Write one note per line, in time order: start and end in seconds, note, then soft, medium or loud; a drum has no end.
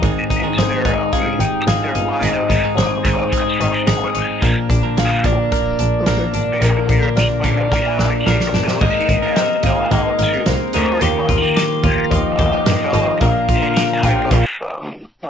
0.00 0.11 G#1 medium
0.00 2.21 G#2 medium
0.00 1.33 D#3 medium
0.00 0.43 G#3 medium
0.00 0.43 C4 medium
0.00 0.30 D#4 medium
0.00 kick loud
0.00 closed hi-hat medium
0.04 0.42 D#4 medium
0.04 0.42 G#4 medium
0.30 0.39 G#1 medium
0.30 0.84 D#4 medium
0.30 kick medium
0.30 closed hi-hat medium
0.43 0.83 G#2 soft
0.43 0.84 D#3 medium
0.43 0.84 G#3 medium
0.43 0.84 C4 medium
0.43 0.85 D#4 medium
0.43 0.85 G#4 medium
0.58 0.66 G#1 medium
0.58 1.12 G#4 medium
0.58 0.87 C5 medium
0.58 snare loud
0.58 closed hi-hat medium
0.84 0.93 G#1 medium
0.84 1.12 G#2 medium
0.84 1.12 D#3 medium
0.84 1.11 G#3 medium
0.84 1.12 C4 medium
0.84 1.39 D#4 medium
0.84 1.12 D#4 medium
0.84 1.13 G#4 medium
0.84 1.14 D#5 medium
0.84 kick medium
0.84 closed hi-hat medium
1.12 1.66 G#3 medium
1.12 1.67 C4 medium
1.12 1.68 D#4 medium
1.12 1.66 G#4 medium
1.12 1.68 G#4 medium
1.12 1.39 F5 loud
1.12 kick medium
1.12 closed hi-hat medium
1.40 1.48 G#1 medium
1.40 1.94 D#4 soft
1.40 1.69 G5 loud
1.40 closed hi-hat medium
1.67 1.75 G#1 medium
1.67 2.21 G#3 medium
1.67 2.21 C4 medium
1.67 2.23 D#4 medium
1.67 2.76 G#4 medium
1.67 2.23 G#4 medium
1.67 2.24 F5 loud
1.67 snare loud
1.67 closed hi-hat medium
1.95 2.03 G1 medium
1.95 2.48 D#4 medium
1.95 closed hi-hat medium
2.22 2.30 G#1 medium
2.22 4.42 G#2 medium
2.22 2.63 G#3 medium
2.22 2.63 C4 medium
2.22 2.63 D#4 medium
2.22 2.63 G#4 medium
2.22 2.77 D#5 loud
2.22 closed hi-hat medium
2.50 2.58 G#1 medium
2.50 3.04 D#4 medium
2.50 kick medium
2.50 closed hi-hat medium
2.64 3.03 G#2 soft
2.64 3.04 D#3 soft
2.64 3.04 G#3 medium
2.64 3.05 C4 medium
2.64 3.05 D#4 medium
2.64 3.05 G#4 medium
2.77 2.86 G#1 medium
2.77 3.31 G#4 medium
2.77 4.11 C5 medium
2.77 snare loud
2.77 closed hi-hat medium
3.05 3.13 G#1 medium
3.05 3.32 G#2 medium
3.05 3.32 D#3 medium
3.05 3.31 G#3 medium
3.05 3.32 C4 medium
3.05 3.59 D#4 medium
3.05 3.32 D#4 medium
3.05 3.33 G#4 medium
3.05 kick medium
3.05 closed hi-hat medium
3.32 3.85 G#3 medium
3.32 3.86 C4 medium
3.32 3.87 D#4 medium
3.32 3.86 G#4 medium
3.32 3.88 G#4 medium
3.32 kick medium
3.32 closed hi-hat medium
3.60 3.68 G#1 medium
3.60 4.14 D#4 medium
3.60 closed hi-hat medium
3.86 3.96 G#1 medium
3.86 4.41 G#3 medium
3.86 4.42 C4 medium
3.86 4.43 D#4 medium
3.86 4.48 G#4 medium
3.86 4.43 G#4 medium
3.86 snare loud
3.86 closed hi-hat medium
4.15 4.23 G#1 medium
4.15 4.48 D#4 medium
4.15 closed hi-hat medium
4.41 4.50 A#1 medium
4.41 6.60 A#2 medium
4.41 4.83 F3 medium
4.41 4.83 A#3 medium
4.41 4.82 D4 medium
4.41 4.82 A#4 medium
4.41 kick loud
4.41 closed hi-hat medium
4.70 4.78 A#1 loud
4.70 5.24 D4 medium
4.70 kick medium
4.70 closed hi-hat medium
4.83 5.23 A#2 medium
4.83 5.23 D3 medium
4.83 5.24 F3 medium
4.83 5.24 A#3 medium
4.83 5.24 D4 medium
4.83 5.24 A#4 medium
4.97 5.05 A#1 medium
4.97 5.11 G#4 medium
4.97 5.27 F5 loud
4.97 snare loud
4.97 closed hi-hat medium
5.11 5.51 A#4 medium
5.24 5.32 A#1 medium
5.24 5.52 A#2 medium
5.24 5.52 D3 medium
5.24 5.50 F3 medium
5.24 5.51 A#3 medium
5.24 5.78 D4 medium
5.24 5.52 D4 medium
5.24 5.52 A#4 medium
5.24 6.63 D5 loud
5.24 kick medium
5.24 closed hi-hat medium
5.51 6.05 F3 medium
5.51 6.07 A#3 medium
5.51 6.07 D4 medium
5.51 6.07 A#4 medium
5.51 6.08 A#4 medium
5.51 kick medium
5.51 closed hi-hat medium
5.79 5.87 A#1 medium
5.79 6.33 D4 medium
5.79 closed hi-hat medium
6.06 6.15 A#1 medium
6.06 6.60 F3 medium
6.06 6.62 A#3 medium
6.06 6.61 D4 medium
6.06 7.16 A#4 medium
6.06 6.63 A#4 medium
6.06 snare loud
6.06 closed hi-hat medium
6.34 6.42 G#1 medium
6.34 6.88 D4 medium
6.34 closed hi-hat medium
6.61 6.69 A#1 loud
6.61 8.82 A#2 medium
6.61 7.02 F3 medium
6.61 7.02 A#3 soft
6.61 7.02 D4 medium
6.61 7.18 A#4 medium
6.61 7.01 A#4 medium
6.61 closed hi-hat medium
6.89 6.97 A#1 medium
6.89 7.43 D4 medium
6.89 kick medium
6.89 closed hi-hat medium
7.03 7.42 A#2 soft
7.03 7.43 D3 medium
7.03 7.43 F3 medium
7.03 7.43 A#3 medium
7.03 7.43 D4 medium
7.03 7.44 A#4 medium
7.17 7.25 A#1 medium
7.17 7.71 A#4 medium
7.17 8.26 D5 medium
7.17 snare loud
7.17 closed hi-hat medium
7.43 7.52 A#1 medium
7.43 7.71 A#2 medium
7.43 7.71 D3 medium
7.43 7.69 F3 medium
7.43 7.70 A#3 medium
7.43 7.98 D4 medium
7.43 7.71 D4 medium
7.43 7.72 A#4 medium
7.43 kick medium
7.43 closed hi-hat medium
7.70 8.25 F3 medium
7.70 8.26 A#3 medium
7.70 8.26 D4 medium
7.70 8.26 A#4 medium
7.70 8.28 A#4 medium
7.70 kick medium
7.70 snare soft
7.98 8.06 A#1 medium
7.98 8.53 D4 medium
7.98 snare medium
8.26 8.34 A#1 loud
8.26 8.80 F3 medium
8.26 8.81 A#3 medium
8.26 8.82 D4 medium
8.26 8.81 A#4 medium
8.26 8.83 A#4 medium
8.26 8.83 D5 medium
8.26 snare medium
8.40 snare medium
8.54 8.62 G1 medium
8.54 8.87 D4 medium
8.54 snare medium
8.68 snare medium
8.81 8.89 G#1 medium
8.81 9.22 G#3 medium
8.81 11.01 G#3 medium
8.81 9.22 A#3 medium
8.81 9.22 D#4 medium
8.81 9.36 A#4 medium
8.81 9.21 A#4 medium
8.81 9.65 D#5 loud
8.81 kick loud
8.81 crash medium
9.09 9.17 G#1 medium
9.09 9.64 D#4 medium
9.09 kick medium
9.09 closed hi-hat medium
9.22 9.62 G#3 medium
9.22 9.63 A#3 medium
9.22 9.64 D#4 medium
9.22 9.64 A#4 medium
9.36 10.19 A#4 medium
9.36 snare loud
9.36 closed hi-hat medium
9.63 9.72 G#1 medium
9.63 9.89 G#3 medium
9.63 9.90 A#3 medium
9.63 10.74 D#4 medium
9.63 9.91 D#4 medium
9.63 9.92 A#4 medium
9.63 9.93 F5 medium
9.63 kick medium
9.63 closed hi-hat medium
9.91 10.00 G#1 loud
9.91 10.32 G#3 medium
9.91 10.46 A#3 medium
9.91 10.32 A#3 medium
9.91 10.32 D#4 medium
9.91 10.31 A#4 medium
9.91 10.48 D#5 medium
9.91 kick medium
9.91 closed hi-hat medium
10.19 10.27 G#1 medium
10.19 11.02 A#4 medium
10.19 closed hi-hat medium
10.33 10.73 G#3 medium
10.33 10.73 A#3 medium
10.33 10.74 D#4 medium
10.33 10.74 A#4 medium
10.46 10.55 C2 medium
10.46 12.66 A#3 medium
10.46 11.02 C5 medium
10.46 snare loud
10.46 closed hi-hat medium
10.73 10.82 D2 medium
10.73 11.01 G#3 medium
10.73 11.01 A#3 medium
10.73 11.28 D#4 medium
10.73 11.02 D#4 medium
10.73 11.02 A#4 medium
10.73 closed hi-hat medium
11.01 11.10 D#2 loud
11.01 13.22 D#3 medium
11.01 11.43 F3 medium
11.01 11.42 A#3 medium
11.01 11.42 F4 medium
11.01 11.55 G4 medium
11.01 11.41 G4 medium
11.01 11.83 A#4 loud
11.01 closed hi-hat medium
11.29 11.37 D#2 medium
11.29 11.84 F4 medium
11.29 kick medium
11.29 closed hi-hat medium
11.42 11.85 D#3 medium
11.42 11.81 F3 medium
11.42 11.82 A#3 medium
11.42 11.83 F4 medium
11.42 11.84 G4 medium
11.56 12.37 G4 medium
11.56 snare loud
11.56 closed hi-hat medium
11.83 11.92 D#2 medium
11.83 12.09 F3 medium
11.83 12.10 A#3 medium
11.83 12.93 F4 medium
11.83 12.11 F4 medium
11.83 12.12 G4 medium
11.83 12.12 A#4 medium
11.83 kick medium
11.83 closed hi-hat medium
12.10 12.19 D#2 loud
12.10 12.52 F3 medium
12.10 14.31 F3 medium
12.10 12.52 A#3 medium
12.10 12.51 F4 medium
12.10 12.51 G4 medium
12.10 12.65 D#5 medium
12.10 kick medium
12.10 closed hi-hat medium
12.39 12.47 D#2 medium
12.39 13.21 G4 medium
12.39 kick medium
12.39 closed hi-hat medium
12.52 12.92 D#3 medium
12.52 12.93 F3 medium
12.52 12.93 A#3 medium
12.52 12.94 F4 medium
12.52 12.94 G4 medium
12.66 12.74 G2 medium
12.66 14.46 A#3 medium
12.66 13.22 D#5 medium
12.66 snare loud
12.66 closed hi-hat loud
12.93 13.02 G#1 medium
12.93 13.21 D#3 medium
12.93 13.19 F3 medium
12.93 13.20 A#3 medium
12.93 13.48 F4 soft
12.93 13.22 F4 medium
12.93 13.22 G4 medium
12.93 closed hi-hat medium
13.20 13.29 A#1 loud
13.20 14.46 A#2 medium
13.20 13.62 F3 medium
13.20 13.62 A#3 medium
13.20 14.46 D4 medium
13.20 13.61 D4 medium
13.20 14.46 F4 medium
13.20 14.46 A#4 medium
13.20 13.75 A#4 medium
13.20 13.61 A#4 medium
13.20 14.05 F5 loud
13.20 kick loud
13.20 closed hi-hat medium
13.49 13.57 A#1 medium
13.49 14.03 F4 medium
13.49 kick medium
13.49 closed hi-hat medium
13.62 14.04 A#2 medium
13.62 14.04 D3 medium
13.62 14.02 F3 medium
13.62 14.03 A#3 medium
13.62 14.04 D4 medium
13.62 14.04 A#4 medium
13.76 14.46 A#4 medium
13.76 snare loud
13.76 closed hi-hat medium
14.03 14.11 A#1 medium
14.03 14.30 F3 medium
14.03 14.31 A#3 medium
14.03 14.31 D4 medium
14.03 14.46 F4 medium
14.03 14.32 A#4 medium
14.03 14.30 G5 loud
14.03 kick medium
14.03 closed hi-hat medium
14.30 14.39 A#1 loud
14.30 14.46 F3 medium
14.30 14.46 A#3 medium
14.30 14.46 D4 medium
14.30 14.46 A#4 medium
14.30 14.46 F5 loud
14.30 kick medium
14.30 closed hi-hat medium